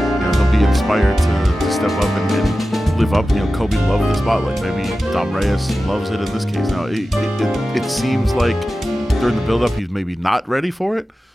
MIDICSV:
0, 0, Header, 1, 9, 480
1, 0, Start_track
1, 0, Tempo, 424628
1, 1808, Time_signature, 4, 2, 24, 8
1, 11069, End_track
2, 0, Start_track
2, 0, Title_t, "Trumpet section"
2, 0, Program_c, 0, 61
2, 0, Note_on_c, 0, 62, 85
2, 0, Note_on_c, 0, 68, 90
2, 0, Note_on_c, 0, 72, 89
2, 0, Note_on_c, 0, 77, 101
2, 205, Note_off_c, 0, 72, 0
2, 210, Note_off_c, 0, 77, 0
2, 211, Note_off_c, 0, 68, 0
2, 213, Note_off_c, 0, 62, 0
2, 218, Note_on_c, 0, 72, 86
2, 223, Note_on_c, 0, 77, 101
2, 224, Note_on_c, 0, 68, 88
2, 225, Note_on_c, 0, 62, 86
2, 655, Note_off_c, 0, 72, 0
2, 658, Note_off_c, 0, 68, 0
2, 658, Note_off_c, 0, 77, 0
2, 659, Note_off_c, 0, 62, 0
2, 698, Note_on_c, 0, 56, 86
2, 699, Note_on_c, 0, 72, 94
2, 702, Note_on_c, 0, 65, 85
2, 704, Note_on_c, 0, 62, 81
2, 848, Note_off_c, 0, 56, 0
2, 848, Note_off_c, 0, 72, 0
2, 850, Note_off_c, 0, 65, 0
2, 851, Note_off_c, 0, 62, 0
2, 874, Note_on_c, 0, 59, 86
2, 877, Note_on_c, 0, 65, 87
2, 877, Note_on_c, 0, 67, 89
2, 878, Note_on_c, 0, 74, 102
2, 1642, Note_off_c, 0, 67, 0
2, 1649, Note_off_c, 0, 59, 0
2, 1650, Note_off_c, 0, 65, 0
2, 1651, Note_off_c, 0, 74, 0
2, 1655, Note_on_c, 0, 67, 82
2, 1657, Note_on_c, 0, 60, 89
2, 1659, Note_on_c, 0, 75, 95
2, 1660, Note_on_c, 0, 69, 85
2, 3210, Note_off_c, 0, 60, 0
2, 3210, Note_off_c, 0, 67, 0
2, 3211, Note_off_c, 0, 75, 0
2, 3212, Note_off_c, 0, 69, 0
2, 11069, End_track
3, 0, Start_track
3, 0, Title_t, "Grand piano"
3, 0, Program_c, 1, 0
3, 0, Note_on_c, 1, 56, 66
3, 0, Note_on_c, 1, 60, 65
3, 0, Note_on_c, 1, 62, 65
3, 0, Note_on_c, 1, 65, 62
3, 0, Note_on_c, 1, 67, 76
3, 166, Note_off_c, 1, 56, 0
3, 169, Note_off_c, 1, 60, 0
3, 171, Note_off_c, 1, 62, 0
3, 172, Note_off_c, 1, 65, 0
3, 174, Note_off_c, 1, 67, 0
3, 678, Note_on_c, 1, 55, 71
3, 684, Note_on_c, 1, 59, 70
3, 688, Note_on_c, 1, 62, 69
3, 692, Note_on_c, 1, 67, 84
3, 694, Note_on_c, 1, 65, 70
3, 832, Note_off_c, 1, 55, 0
3, 835, Note_off_c, 1, 59, 0
3, 837, Note_off_c, 1, 62, 0
3, 839, Note_off_c, 1, 67, 0
3, 840, Note_off_c, 1, 65, 0
3, 1801, Note_on_c, 1, 57, 75
3, 1805, Note_on_c, 1, 60, 70
3, 1808, Note_on_c, 1, 62, 70
3, 1814, Note_on_c, 1, 63, 65
3, 1814, Note_on_c, 1, 67, 80
3, 2082, Note_off_c, 1, 57, 0
3, 2084, Note_off_c, 1, 60, 0
3, 2085, Note_off_c, 1, 62, 0
3, 2088, Note_off_c, 1, 63, 0
3, 2089, Note_off_c, 1, 67, 0
3, 2581, Note_on_c, 1, 57, 72
3, 2589, Note_on_c, 1, 60, 68
3, 2591, Note_on_c, 1, 62, 71
3, 2593, Note_on_c, 1, 63, 71
3, 2596, Note_on_c, 1, 69, 85
3, 2742, Note_off_c, 1, 57, 0
3, 2746, Note_off_c, 1, 60, 0
3, 2747, Note_off_c, 1, 62, 0
3, 2748, Note_off_c, 1, 63, 0
3, 2749, Note_off_c, 1, 69, 0
3, 3714, Note_on_c, 1, 56, 59
3, 3719, Note_on_c, 1, 60, 52
3, 3724, Note_on_c, 1, 62, 56
3, 3725, Note_on_c, 1, 65, 53
3, 3725, Note_on_c, 1, 67, 65
3, 3998, Note_off_c, 1, 56, 0
3, 4000, Note_off_c, 1, 60, 0
3, 4003, Note_off_c, 1, 62, 0
3, 4003, Note_off_c, 1, 65, 0
3, 4003, Note_off_c, 1, 67, 0
3, 4504, Note_on_c, 1, 56, 74
3, 4507, Note_on_c, 1, 60, 70
3, 4510, Note_on_c, 1, 62, 66
3, 4511, Note_on_c, 1, 65, 63
3, 4516, Note_on_c, 1, 67, 83
3, 4663, Note_off_c, 1, 56, 0
3, 4664, Note_off_c, 1, 60, 0
3, 4666, Note_off_c, 1, 62, 0
3, 4667, Note_off_c, 1, 65, 0
3, 4669, Note_off_c, 1, 67, 0
3, 7401, Note_on_c, 1, 56, 67
3, 7406, Note_on_c, 1, 60, 64
3, 7413, Note_on_c, 1, 62, 64
3, 7414, Note_on_c, 1, 65, 58
3, 7416, Note_on_c, 1, 67, 76
3, 7553, Note_off_c, 1, 56, 0
3, 7556, Note_off_c, 1, 60, 0
3, 7559, Note_off_c, 1, 62, 0
3, 7560, Note_off_c, 1, 65, 0
3, 7561, Note_off_c, 1, 67, 0
3, 8359, Note_on_c, 1, 56, 71
3, 8365, Note_on_c, 1, 60, 60
3, 8369, Note_on_c, 1, 62, 62
3, 8373, Note_on_c, 1, 65, 61
3, 8375, Note_on_c, 1, 67, 74
3, 8513, Note_off_c, 1, 56, 0
3, 8516, Note_off_c, 1, 60, 0
3, 8518, Note_off_c, 1, 62, 0
3, 8520, Note_off_c, 1, 65, 0
3, 8521, Note_off_c, 1, 67, 0
3, 10281, Note_on_c, 1, 56, 64
3, 10284, Note_on_c, 1, 60, 57
3, 10284, Note_on_c, 1, 62, 62
3, 10293, Note_on_c, 1, 65, 61
3, 10298, Note_on_c, 1, 67, 74
3, 10436, Note_off_c, 1, 56, 0
3, 10437, Note_off_c, 1, 60, 0
3, 10437, Note_off_c, 1, 62, 0
3, 10442, Note_off_c, 1, 65, 0
3, 10444, Note_off_c, 1, 67, 0
3, 11069, End_track
4, 0, Start_track
4, 0, Title_t, "Saxophone section"
4, 0, Program_c, 2, 65
4, 4216, Note_on_c, 2, 72, 86
4, 4218, Note_on_c, 2, 62, 82
4, 4218, Note_on_c, 2, 68, 84
4, 4221, Note_on_c, 2, 77, 96
4, 4498, Note_off_c, 2, 72, 0
4, 4499, Note_off_c, 2, 68, 0
4, 4500, Note_off_c, 2, 62, 0
4, 4501, Note_off_c, 2, 77, 0
4, 4527, Note_on_c, 2, 60, 78
4, 4529, Note_on_c, 2, 65, 79
4, 4529, Note_on_c, 2, 68, 79
4, 4530, Note_on_c, 2, 75, 96
4, 4680, Note_off_c, 2, 60, 0
4, 4681, Note_off_c, 2, 65, 0
4, 4681, Note_off_c, 2, 68, 0
4, 4682, Note_off_c, 2, 75, 0
4, 4705, Note_on_c, 2, 74, 98
4, 4707, Note_on_c, 2, 68, 85
4, 4708, Note_on_c, 2, 60, 82
4, 4709, Note_on_c, 2, 65, 79
4, 5004, Note_off_c, 2, 74, 0
4, 5005, Note_off_c, 2, 68, 0
4, 5006, Note_off_c, 2, 60, 0
4, 5006, Note_off_c, 2, 65, 0
4, 5023, Note_on_c, 2, 56, 74
4, 5023, Note_on_c, 2, 62, 72
4, 5023, Note_on_c, 2, 65, 71
4, 5026, Note_on_c, 2, 72, 88
4, 5180, Note_off_c, 2, 56, 0
4, 5180, Note_off_c, 2, 62, 0
4, 5180, Note_off_c, 2, 65, 0
4, 5181, Note_off_c, 2, 72, 0
4, 5202, Note_on_c, 2, 56, 76
4, 5203, Note_on_c, 2, 65, 73
4, 5203, Note_on_c, 2, 70, 83
4, 5206, Note_on_c, 2, 62, 72
4, 5473, Note_off_c, 2, 56, 0
4, 5473, Note_off_c, 2, 65, 0
4, 5473, Note_off_c, 2, 70, 0
4, 5475, Note_off_c, 2, 62, 0
4, 5512, Note_on_c, 2, 56, 73
4, 5514, Note_on_c, 2, 70, 86
4, 5515, Note_on_c, 2, 65, 72
4, 5517, Note_on_c, 2, 62, 75
4, 5580, Note_off_c, 2, 56, 0
4, 5582, Note_off_c, 2, 70, 0
4, 5583, Note_off_c, 2, 65, 0
4, 5584, Note_off_c, 2, 62, 0
4, 5678, Note_on_c, 2, 72, 90
4, 5680, Note_on_c, 2, 58, 80
4, 5680, Note_on_c, 2, 67, 81
4, 5681, Note_on_c, 2, 65, 77
4, 5951, Note_off_c, 2, 72, 0
4, 5952, Note_off_c, 2, 58, 0
4, 5952, Note_off_c, 2, 65, 0
4, 5952, Note_off_c, 2, 67, 0
4, 5985, Note_on_c, 2, 58, 67
4, 5986, Note_on_c, 2, 53, 64
4, 5990, Note_on_c, 2, 68, 75
4, 5991, Note_on_c, 2, 61, 62
4, 6131, Note_off_c, 2, 53, 0
4, 6131, Note_off_c, 2, 58, 0
4, 6133, Note_off_c, 2, 68, 0
4, 6134, Note_off_c, 2, 61, 0
4, 6158, Note_on_c, 2, 53, 70
4, 6161, Note_on_c, 2, 58, 69
4, 6163, Note_on_c, 2, 67, 76
4, 6165, Note_on_c, 2, 61, 68
4, 6431, Note_off_c, 2, 53, 0
4, 6433, Note_off_c, 2, 58, 0
4, 6434, Note_off_c, 2, 67, 0
4, 6435, Note_off_c, 2, 61, 0
4, 6465, Note_on_c, 2, 55, 67
4, 6465, Note_on_c, 2, 61, 67
4, 6465, Note_on_c, 2, 70, 79
4, 6466, Note_on_c, 2, 65, 72
4, 7366, Note_off_c, 2, 55, 0
4, 7367, Note_off_c, 2, 61, 0
4, 7367, Note_off_c, 2, 65, 0
4, 7367, Note_off_c, 2, 70, 0
4, 8064, Note_on_c, 2, 74, 98
4, 8066, Note_on_c, 2, 65, 84
4, 8067, Note_on_c, 2, 60, 83
4, 8069, Note_on_c, 2, 68, 83
4, 8345, Note_off_c, 2, 74, 0
4, 8346, Note_off_c, 2, 60, 0
4, 8346, Note_off_c, 2, 65, 0
4, 8348, Note_off_c, 2, 68, 0
4, 8366, Note_on_c, 2, 65, 83
4, 8370, Note_on_c, 2, 72, 91
4, 8372, Note_on_c, 2, 62, 80
4, 8373, Note_on_c, 2, 56, 85
4, 8522, Note_off_c, 2, 65, 0
4, 8523, Note_off_c, 2, 62, 0
4, 8529, Note_off_c, 2, 56, 0
4, 8535, Note_off_c, 2, 72, 0
4, 8535, Note_on_c, 2, 65, 83
4, 8536, Note_on_c, 2, 62, 86
4, 8540, Note_on_c, 2, 70, 91
4, 8542, Note_on_c, 2, 56, 79
4, 8842, Note_off_c, 2, 65, 0
4, 8843, Note_off_c, 2, 62, 0
4, 8844, Note_off_c, 2, 70, 0
4, 8846, Note_off_c, 2, 56, 0
4, 8855, Note_on_c, 2, 60, 75
4, 8857, Note_on_c, 2, 62, 76
4, 8857, Note_on_c, 2, 68, 84
4, 8858, Note_on_c, 2, 53, 73
4, 9011, Note_off_c, 2, 53, 0
4, 9012, Note_off_c, 2, 62, 0
4, 9014, Note_off_c, 2, 60, 0
4, 9019, Note_off_c, 2, 68, 0
4, 9025, Note_on_c, 2, 53, 73
4, 9025, Note_on_c, 2, 67, 87
4, 9026, Note_on_c, 2, 62, 71
4, 9028, Note_on_c, 2, 60, 76
4, 9306, Note_off_c, 2, 53, 0
4, 9306, Note_off_c, 2, 67, 0
4, 9307, Note_off_c, 2, 62, 0
4, 9308, Note_off_c, 2, 60, 0
4, 9334, Note_on_c, 2, 67, 82
4, 9338, Note_on_c, 2, 53, 74
4, 9340, Note_on_c, 2, 62, 71
4, 9342, Note_on_c, 2, 60, 70
4, 9487, Note_off_c, 2, 67, 0
4, 9489, Note_off_c, 2, 53, 0
4, 9490, Note_off_c, 2, 62, 0
4, 9491, Note_off_c, 2, 60, 0
4, 9505, Note_on_c, 2, 60, 80
4, 9505, Note_on_c, 2, 68, 95
4, 9509, Note_on_c, 2, 53, 80
4, 9509, Note_on_c, 2, 62, 75
4, 9787, Note_off_c, 2, 60, 0
4, 9787, Note_off_c, 2, 68, 0
4, 9789, Note_off_c, 2, 53, 0
4, 9789, Note_off_c, 2, 62, 0
4, 9823, Note_on_c, 2, 53, 71
4, 9824, Note_on_c, 2, 60, 71
4, 9825, Note_on_c, 2, 67, 82
4, 9827, Note_on_c, 2, 62, 72
4, 9983, Note_off_c, 2, 53, 0
4, 9984, Note_off_c, 2, 60, 0
4, 9984, Note_off_c, 2, 67, 0
4, 9985, Note_off_c, 2, 62, 0
4, 10000, Note_on_c, 2, 65, 85
4, 10001, Note_on_c, 2, 56, 67
4, 10002, Note_on_c, 2, 60, 69
4, 10002, Note_on_c, 2, 62, 70
4, 10275, Note_off_c, 2, 65, 0
4, 10276, Note_off_c, 2, 56, 0
4, 10276, Note_off_c, 2, 60, 0
4, 10276, Note_off_c, 2, 62, 0
4, 10318, Note_on_c, 2, 62, 68
4, 10318, Note_on_c, 2, 68, 82
4, 10321, Note_on_c, 2, 53, 68
4, 10321, Note_on_c, 2, 60, 74
4, 11069, Note_off_c, 2, 53, 0
4, 11069, Note_off_c, 2, 60, 0
4, 11069, Note_off_c, 2, 62, 0
4, 11069, Note_off_c, 2, 68, 0
4, 11069, End_track
5, 0, Start_track
5, 0, Title_t, "Trombone section"
5, 0, Program_c, 3, 61
5, 853, Note_on_c, 3, 53, 105
5, 853, Note_on_c, 3, 62, 90
5, 854, Note_on_c, 3, 67, 117
5, 856, Note_on_c, 3, 59, 98
5, 1577, Note_off_c, 3, 53, 0
5, 1577, Note_off_c, 3, 62, 0
5, 1577, Note_off_c, 3, 67, 0
5, 1578, Note_off_c, 3, 59, 0
5, 1786, Note_on_c, 3, 67, 115
5, 1788, Note_on_c, 3, 63, 96
5, 1790, Note_on_c, 3, 57, 94
5, 1795, Note_on_c, 3, 51, 102
5, 2523, Note_off_c, 3, 67, 0
5, 2524, Note_off_c, 3, 63, 0
5, 2525, Note_off_c, 3, 57, 0
5, 2527, Note_off_c, 3, 51, 0
5, 3061, Note_on_c, 3, 57, 97
5, 3065, Note_on_c, 3, 69, 116
5, 3068, Note_on_c, 3, 51, 103
5, 3070, Note_on_c, 3, 62, 100
5, 3684, Note_off_c, 3, 57, 0
5, 3686, Note_off_c, 3, 69, 0
5, 3687, Note_off_c, 3, 51, 0
5, 3688, Note_off_c, 3, 62, 0
5, 11069, End_track
6, 0, Start_track
6, 0, Title_t, "Trombone section"
6, 0, Program_c, 4, 61
6, 0, Note_on_c, 4, 56, 92
6, 0, Note_on_c, 4, 62, 91
6, 0, Note_on_c, 4, 65, 84
6, 204, Note_off_c, 4, 56, 0
6, 205, Note_off_c, 4, 65, 0
6, 209, Note_off_c, 4, 62, 0
6, 217, Note_on_c, 4, 56, 90
6, 219, Note_on_c, 4, 65, 91
6, 223, Note_on_c, 4, 62, 86
6, 655, Note_off_c, 4, 56, 0
6, 655, Note_off_c, 4, 65, 0
6, 657, Note_off_c, 4, 62, 0
6, 700, Note_on_c, 4, 53, 82
6, 700, Note_on_c, 4, 56, 84
6, 700, Note_on_c, 4, 60, 82
6, 849, Note_off_c, 4, 53, 0
6, 849, Note_off_c, 4, 56, 0
6, 849, Note_off_c, 4, 60, 0
6, 866, Note_on_c, 4, 59, 87
6, 870, Note_on_c, 4, 53, 84
6, 871, Note_on_c, 4, 62, 86
6, 1645, Note_off_c, 4, 59, 0
6, 1647, Note_off_c, 4, 53, 0
6, 1647, Note_off_c, 4, 62, 0
6, 1647, Note_on_c, 4, 63, 83
6, 1650, Note_on_c, 4, 57, 85
6, 1651, Note_on_c, 4, 60, 84
6, 3205, Note_off_c, 4, 63, 0
6, 3207, Note_off_c, 4, 57, 0
6, 3207, Note_off_c, 4, 60, 0
6, 11069, End_track
7, 0, Start_track
7, 0, Title_t, "Upright bass"
7, 0, Program_c, 5, 32
7, 0, Note_on_c, 5, 34, 101
7, 358, Note_off_c, 5, 34, 0
7, 366, Note_on_c, 5, 36, 107
7, 833, Note_off_c, 5, 36, 0
7, 844, Note_on_c, 5, 38, 86
7, 1311, Note_off_c, 5, 38, 0
7, 1327, Note_on_c, 5, 39, 105
7, 1793, Note_off_c, 5, 39, 0
7, 1801, Note_on_c, 5, 41, 98
7, 2269, Note_off_c, 5, 41, 0
7, 2277, Note_on_c, 5, 43, 100
7, 2747, Note_off_c, 5, 43, 0
7, 2755, Note_on_c, 5, 45, 84
7, 3225, Note_off_c, 5, 45, 0
7, 3235, Note_on_c, 5, 41, 102
7, 3393, Note_off_c, 5, 41, 0
7, 3393, Note_on_c, 5, 39, 59
7, 3545, Note_off_c, 5, 39, 0
7, 3552, Note_on_c, 5, 36, 71
7, 3707, Note_off_c, 5, 36, 0
7, 3716, Note_on_c, 5, 34, 89
7, 4186, Note_off_c, 5, 34, 0
7, 4194, Note_on_c, 5, 32, 84
7, 4665, Note_off_c, 5, 32, 0
7, 4676, Note_on_c, 5, 36, 74
7, 5146, Note_off_c, 5, 36, 0
7, 5157, Note_on_c, 5, 34, 88
7, 5627, Note_off_c, 5, 34, 0
7, 5636, Note_on_c, 5, 39, 86
7, 6107, Note_off_c, 5, 39, 0
7, 6121, Note_on_c, 5, 36, 89
7, 6590, Note_off_c, 5, 36, 0
7, 6603, Note_on_c, 5, 41, 75
7, 7071, Note_off_c, 5, 41, 0
7, 7084, Note_on_c, 5, 44, 90
7, 7552, Note_off_c, 5, 44, 0
7, 7558, Note_on_c, 5, 46, 89
7, 8029, Note_off_c, 5, 46, 0
7, 8038, Note_on_c, 5, 44, 89
7, 8510, Note_off_c, 5, 44, 0
7, 8529, Note_on_c, 5, 48, 76
7, 8996, Note_off_c, 5, 48, 0
7, 9004, Note_on_c, 5, 46, 89
7, 9170, Note_off_c, 5, 46, 0
7, 9170, Note_on_c, 5, 44, 54
7, 9327, Note_off_c, 5, 44, 0
7, 9333, Note_on_c, 5, 41, 68
7, 9481, Note_off_c, 5, 41, 0
7, 9492, Note_on_c, 5, 41, 89
7, 9780, Note_off_c, 5, 41, 0
7, 9968, Note_on_c, 5, 38, 90
7, 10258, Note_off_c, 5, 38, 0
7, 10451, Note_on_c, 5, 36, 80
7, 10918, Note_off_c, 5, 36, 0
7, 10930, Note_on_c, 5, 34, 89
7, 11069, Note_off_c, 5, 34, 0
7, 11069, End_track
8, 0, Start_track
8, 0, Title_t, "Muted upright bass strokes"
8, 9800, Note_on_c, 9, 29, 37
8, 9913, Note_off_c, 9, 29, 0
8, 10281, Note_on_c, 9, 29, 38
8, 10394, Note_off_c, 9, 29, 0
8, 11069, End_track
9, 0, Start_track
9, 0, Title_t, "Drums"
9, 375, Note_on_c, 9, 44, 68
9, 375, Note_on_c, 9, 51, 86
9, 488, Note_off_c, 9, 44, 0
9, 488, Note_off_c, 9, 51, 0
9, 848, Note_on_c, 9, 51, 76
9, 961, Note_off_c, 9, 51, 0
9, 1159, Note_on_c, 9, 36, 78
9, 1272, Note_off_c, 9, 36, 0
9, 1331, Note_on_c, 9, 44, 64
9, 1331, Note_on_c, 9, 51, 77
9, 1445, Note_off_c, 9, 44, 0
9, 1445, Note_off_c, 9, 51, 0
9, 1637, Note_on_c, 9, 36, 68
9, 1640, Note_on_c, 9, 51, 59
9, 1750, Note_off_c, 9, 36, 0
9, 1753, Note_off_c, 9, 51, 0
9, 1814, Note_on_c, 9, 51, 69
9, 1927, Note_off_c, 9, 51, 0
9, 2121, Note_on_c, 9, 38, 46
9, 2234, Note_off_c, 9, 38, 0
9, 2280, Note_on_c, 9, 44, 71
9, 2280, Note_on_c, 9, 51, 85
9, 2393, Note_off_c, 9, 44, 0
9, 2393, Note_off_c, 9, 51, 0
9, 2590, Note_on_c, 9, 51, 55
9, 2594, Note_on_c, 9, 38, 62
9, 2703, Note_off_c, 9, 51, 0
9, 2707, Note_off_c, 9, 38, 0
9, 2762, Note_on_c, 9, 38, 58
9, 2875, Note_off_c, 9, 38, 0
9, 2923, Note_on_c, 9, 38, 65
9, 3036, Note_off_c, 9, 38, 0
9, 3083, Note_on_c, 9, 38, 82
9, 3196, Note_off_c, 9, 38, 0
9, 3233, Note_on_c, 9, 44, 67
9, 3238, Note_on_c, 9, 48, 76
9, 3346, Note_off_c, 9, 44, 0
9, 3351, Note_off_c, 9, 48, 0
9, 3395, Note_on_c, 9, 48, 87
9, 3508, Note_off_c, 9, 48, 0
9, 3557, Note_on_c, 9, 43, 107
9, 3670, Note_off_c, 9, 43, 0
9, 3719, Note_on_c, 9, 36, 68
9, 3724, Note_on_c, 9, 49, 69
9, 3832, Note_off_c, 9, 36, 0
9, 3837, Note_off_c, 9, 49, 0
9, 4196, Note_on_c, 9, 44, 64
9, 4196, Note_on_c, 9, 51, 73
9, 4309, Note_off_c, 9, 44, 0
9, 4309, Note_off_c, 9, 51, 0
9, 4680, Note_on_c, 9, 51, 65
9, 4793, Note_off_c, 9, 51, 0
9, 5162, Note_on_c, 9, 44, 59
9, 5162, Note_on_c, 9, 51, 60
9, 5275, Note_off_c, 9, 44, 0
9, 5275, Note_off_c, 9, 51, 0
9, 5470, Note_on_c, 9, 51, 45
9, 5474, Note_on_c, 9, 38, 54
9, 5583, Note_off_c, 9, 51, 0
9, 5587, Note_off_c, 9, 38, 0
9, 5646, Note_on_c, 9, 51, 60
9, 5759, Note_off_c, 9, 51, 0
9, 6124, Note_on_c, 9, 44, 61
9, 6124, Note_on_c, 9, 51, 72
9, 6237, Note_off_c, 9, 44, 0
9, 6237, Note_off_c, 9, 51, 0
9, 6431, Note_on_c, 9, 51, 64
9, 6436, Note_on_c, 9, 38, 78
9, 6544, Note_off_c, 9, 51, 0
9, 6549, Note_off_c, 9, 38, 0
9, 7079, Note_on_c, 9, 44, 52
9, 7079, Note_on_c, 9, 51, 62
9, 7192, Note_off_c, 9, 44, 0
9, 7192, Note_off_c, 9, 51, 0
9, 7389, Note_on_c, 9, 51, 44
9, 7502, Note_off_c, 9, 51, 0
9, 7562, Note_on_c, 9, 51, 55
9, 7675, Note_off_c, 9, 51, 0
9, 7871, Note_on_c, 9, 51, 47
9, 7984, Note_off_c, 9, 51, 0
9, 8046, Note_on_c, 9, 44, 60
9, 8046, Note_on_c, 9, 51, 73
9, 8159, Note_off_c, 9, 44, 0
9, 8159, Note_off_c, 9, 51, 0
9, 8348, Note_on_c, 9, 51, 42
9, 8461, Note_off_c, 9, 51, 0
9, 8525, Note_on_c, 9, 51, 53
9, 8638, Note_off_c, 9, 51, 0
9, 8837, Note_on_c, 9, 38, 51
9, 8950, Note_off_c, 9, 38, 0
9, 9012, Note_on_c, 9, 44, 55
9, 9012, Note_on_c, 9, 51, 72
9, 9016, Note_on_c, 9, 38, 37
9, 9125, Note_off_c, 9, 44, 0
9, 9125, Note_off_c, 9, 51, 0
9, 9129, Note_off_c, 9, 38, 0
9, 9321, Note_on_c, 9, 36, 56
9, 9434, Note_off_c, 9, 36, 0
9, 9493, Note_on_c, 9, 51, 59
9, 9606, Note_off_c, 9, 51, 0
9, 9807, Note_on_c, 9, 38, 43
9, 9920, Note_off_c, 9, 38, 0
9, 9969, Note_on_c, 9, 44, 51
9, 9969, Note_on_c, 9, 51, 75
9, 10082, Note_off_c, 9, 44, 0
9, 10082, Note_off_c, 9, 51, 0
9, 10283, Note_on_c, 9, 36, 78
9, 10286, Note_on_c, 9, 49, 78
9, 10396, Note_off_c, 9, 36, 0
9, 10399, Note_off_c, 9, 49, 0
9, 10928, Note_on_c, 9, 44, 60
9, 10928, Note_on_c, 9, 51, 65
9, 11042, Note_off_c, 9, 44, 0
9, 11042, Note_off_c, 9, 51, 0
9, 11069, End_track
0, 0, End_of_file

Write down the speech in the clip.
you know he'll be inspired to to step up and, and live up. You know, Kobe loved the spotlight. Maybe mm-hmm. Dom Reyes loves it in this case. Now it it, it seems like during the buildup he's maybe not ready for it,